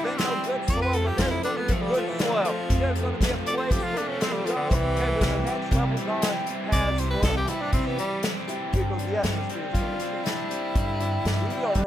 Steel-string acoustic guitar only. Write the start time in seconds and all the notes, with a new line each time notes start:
Already playing: C4 E4 G4
0.19 G3 C4 E4 G4
0.45 C4 E4 G4
0.69 F3 C4 F4 A4
0.95 C4 F4 A4
1.19 F3 C4 F4 A4
1.44 C4 F4 A4
1.69 F3 C4 F4 A4
1.95 C4 F4 A4
2.20 F3 C4 F4 A4
2.45 C4 F4 A4
2.71 F3 C4 F4 A4
2.97 C4 F4 A4
3.21 F3 C4 F4 A4
3.46 C4 F4 A4
3.70 F3 C4 F4 A4
3.96 C4 F4 A4
4.20 F3 C4 F4 A4
4.46 C4 F4 A4
4.70 C3 G3 C4 E4 G4
4.95 C4 E4 G4
5.21 G3 C4 E4 G4
5.47 C4 E4 G4
5.71 C3 G3 C4 E4 G4
5.97 C4 E4 G4
6.22 G3 C4 E4 G4
6.47 C4 E4 G4
6.73 C3 G3 C4 E4 G4
6.98 C4 E4 G4
7.23 G3 C4 E4 G4
7.47 C4 E4 G4
7.73 C3 G3 C4 E4 G4
7.98 C4 E4 G4
8.23 G3 C4 E4 G4
8.48 C4 E4 G4
8.73 G2 D3 G3 C4 D4 G4
8.98 G3 C4 D4 G4
9.23 G3 C4 D4 G4
9.50 G3 C4 D4 G4
9.75 G2 D3 G3 C4 D4 G4
10.00 G3 C4 D4 G4
10.23 G3 C4 D4 G4
10.48 G3 C4 D4 G4
10.75 G2 D3 G3 C4 D4 G4
11.01 G3 C4 D4 G4
11.25 G3 C4 D4 G4
11.50 G3 C4 D4 G4
11.74 G2 D3 G3 C4 D4 G4